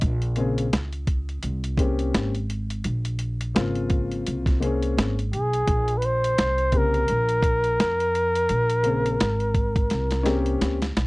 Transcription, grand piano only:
0.36 C#3 A#3 C4 G#4
1.77 A#3 C4 C#4 G4
3.55 C#3 A#3 C4 F4
4.60 C3 A#3 C4 G#4
4.66 C#4
6.72 C#3 A#3 C4 G4
8.83 C#3 A#3 C4 G#4
10.23 A#3 C4 C#4 G4

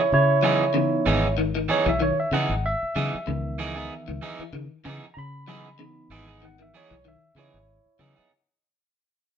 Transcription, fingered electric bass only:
0.12 C#3
1.06 G#1
1.86 B1
2.31 C#3
2.49 G#1
2.83 muted fingered electric bass stroke
2.96 C#3
3.14 muted fingered electric bass stroke
3.28 C#2
4.08 C#2
4.39 muted fingered electric bass stroke
4.53 C#3
4.85 C#3
5.17 C#3
6.10 G#1
6.91 B1
7.35 C#3
7.54 G#1
7.86 muted fingered electric bass stroke
7.99 C#3
8.18 muted fingered electric bass stroke

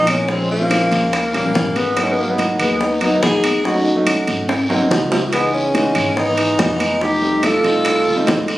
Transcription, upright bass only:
Already playing: A#1
0.92 D#2
1.34 A#1
1.55 G#1
2.59 D#2
3.23 D#2
4.28 G#1
4.70 C2
4.91 C#2
5.96 G#1
6.59 F1
7.64 C2
8.06 D2
8.27 E2

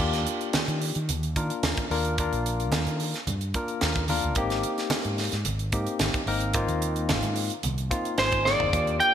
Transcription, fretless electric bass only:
0.00 D#2
0.68 D#3
0.96 D#3
1.09 D#2
1.36 D#3
1.63 D#2
1.90 D#2
2.32 A#1
2.72 D#2
2.87 D#3
3.27 G2
3.82 D#2
4.24 D2
4.36 G#1
5.05 G#2
5.33 G#2
5.45 G#1
5.73 G#2
5.99 G#1
6.14 muted fretless electric bass stroke
6.26 G#1
6.68 D#2
7.09 G#1
7.23 G#2
7.64 C2
8.18 G#1
8.60 G1
8.73 D#2

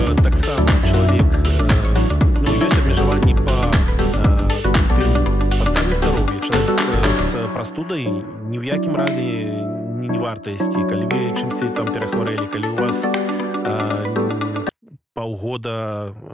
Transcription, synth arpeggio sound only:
0.07 D4
0.18 D4
0.32 D4
0.43 A4
0.58 E4
0.68 D4
0.83 A4
0.94 F#4
1.09 D4
1.19 C#4
1.34 D4
1.45 E4
1.59 D4
1.70 D4
1.85 C#5
1.96 F#4
2.10 D4
2.21 D4
2.36 D4
2.46 A4
2.61 E4
2.72 D4
2.86 A4
2.97 G4
3.12 D4
3.23 B3
3.37 D4
3.48 F#4
3.63 D4
3.73 D4
3.88 B4
3.99 G4
4.14 D4
4.24 D4
4.39 D4
4.50 A4
4.64 F#4
4.75 D4
4.90 A4
5.00 G4
5.15 D4
5.26 B3
5.41 D4
5.51 F#4
5.66 D4
5.77 D4
5.92 B4
6.02 G4
6.17 D4
6.28 D4
6.42 D4
6.53 A4
6.68 F#4
6.79 D4
6.93 A4
7.04 G4
7.19 D4
11.36 B3
11.51 D4
11.62 F#4
11.76 D4
11.87 D4
12.02 B4
12.12 G4
12.27 D4
12.38 D4
12.53 D4
12.63 A4
12.78 F#4
12.89 D4
13.03 A4
13.14 G4
13.29 D4
13.40 B3
13.54 D4
13.65 F#4
13.80 D4
13.90 D4
14.05 B4
14.16 G4
14.30 D4
14.41 D4
14.56 D4

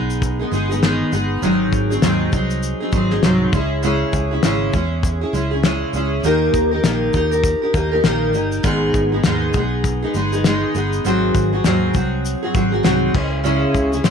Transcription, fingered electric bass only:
Already playing: B1
0.52 G1
1.12 G1
1.42 G#1
1.72 G#1
2.02 D#2
2.33 C2
2.92 G#1
3.23 C2
3.53 C#2
4.13 C#2
4.43 G#1
4.73 E2
5.33 C#2
5.93 C#2
6.23 D#2
6.54 D#2
6.83 A#1
7.14 D#2
7.74 D#2
8.03 A#1
8.34 G1
8.64 G#1
8.94 G#1
9.24 D#2
9.54 B1
10.14 G1
10.75 G1
11.05 G#1
11.35 G#1
11.64 D#2
11.95 C2
12.55 G#1
12.84 C2
13.15 C#2
13.74 C#2
14.04 G#1

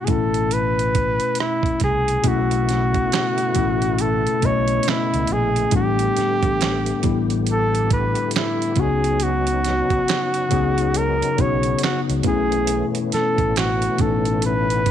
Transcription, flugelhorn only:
0.05 G#4
0.10 A4
0.53 B4
1.41 E4
1.84 G#4
2.28 F#4
4.02 A4
4.46 C#5
4.89 E4
5.33 G#4
5.76 G4
7.50 A4
7.93 B4
8.37 E4
8.80 G#4
9.23 F#4
10.97 A#4
11.41 C#5
11.84 F#4
12.28 G#4
13.14 A4
13.58 F#4
14.02 A4
14.46 B4

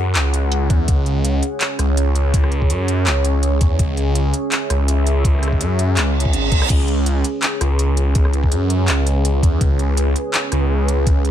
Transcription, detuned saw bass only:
Already playing: F#2
0.15 C#2
0.70 E2
0.88 C#2
1.79 C#2
2.70 F#2
3.06 C#2
3.61 E2
3.79 C#2
4.70 C#2
5.61 F#2
5.97 C#2
6.34 G#1
6.52 B1
6.70 C#2
7.61 C#2
8.52 F#2
8.89 C#2
9.43 E2
9.61 C#2
10.52 C#2

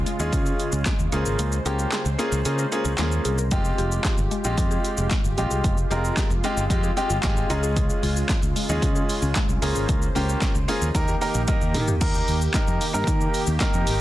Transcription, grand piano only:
0.20 G#3 C#4 F4 G#4
1.12 A#3 C#4 F4 G#4
1.65 A#3 C#4 F4 G4
2.19 A#3 C#4 F4 G#4
2.45 A#3 C#4 F4 G#4
2.72 A#3 C#4 F4 G#4
2.99 A#3 C#4 F4 G#4
3.52 G#3 C4 F4 G4
4.44 G#3 C4 F4 G4
5.38 G#3 C4 F4 G4
5.91 G#3 C4 F4 A#4
6.44 G#3 C4 F4 G4
6.70 G#3 C4 F4 G4
6.97 G#3 C4 F4 G4 F5
7.23 G#3 C4 F4 G4 G#5
7.50 G#3 C#4 F4 G#4 A#5
8.69 G#3 C#4 F4 G#4
9.62 A#3 C#4 F4 G#4
10.15 A#3 C#4 F4 G4
10.68 A#3 C#4 F4 G#4
10.95 A#3 D#4 G4 A#4
11.21 A#3 D#4 G4 A#4 A#5
11.47 A#3 D#4 G4 A#4 D#5
12.01 A#3 D#4 G4 A#4
12.54 A#3 D#4 G4 A#4
12.93 A#3 D#4 G4 A#4
13.60 A#3 D#4 G4 A#4

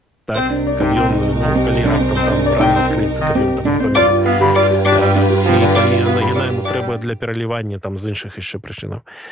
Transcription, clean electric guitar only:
0.36 C5
0.50 D4
0.80 D#4
0.96 A#4
1.11 D#4
1.56 C4
1.85 D4
2.00 C4
2.15 C5
2.30 D4
2.60 D#4
2.75 A#4
2.90 D#4
3.35 C4
3.65 D4
3.80 C4
3.95 F5
4.11 F4
4.25 B4
4.41 G4
4.56 D5
4.71 G4
4.86 D5
5.15 D4
5.30 G4
5.45 F4
5.60 D4
5.75 F5
5.91 F4
6.06 B4
6.21 G4
6.35 D5
6.50 G4
6.65 D5
6.95 D4
7.10 G4
7.26 F4
7.40 D4

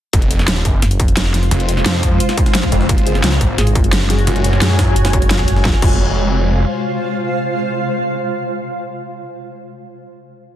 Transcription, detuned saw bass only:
0.13 F1
0.48 D#1
0.65 F#1
1.51 F1
1.86 F2
2.72 F1
2.89 F#1
3.24 C#2
3.41 G#1
4.27 F#1
4.62 F#2
5.65 F1
5.82 F1

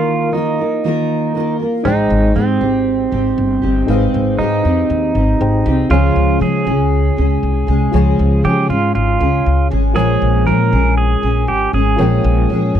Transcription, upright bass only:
1.85 G#1
2.10 G#1
2.36 G#2
2.61 G#1
3.12 G#1
3.38 G1
3.63 G1
3.88 G#1
4.14 G#1
4.39 G#2
4.65 F2
4.90 D#2
5.15 G#1
5.41 G#1
5.66 C2
5.90 C#2
6.16 C#2
6.41 C#3
6.67 C#2
7.18 C#2
7.43 C2
7.68 C2
7.94 C#2
8.19 C#2
8.45 C#3
8.70 G#2
8.95 G#1
9.20 C#2
9.46 C#2
9.71 G#1
9.96 A#1
10.22 A#1
10.47 A#2
10.73 A#1
11.23 A#1
11.48 G#1
11.73 G#1
11.99 A#1
12.24 A#1
12.50 A#2
12.75 G2

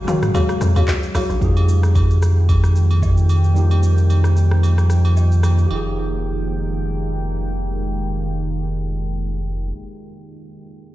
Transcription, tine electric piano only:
1.40 A#3 D#4 F4 G4
1.44 G#4
3.54 G3 A#3 D#4 F4
3.58 G4
5.66 A#3 G4
5.71 D#4 F4
5.75 G#4

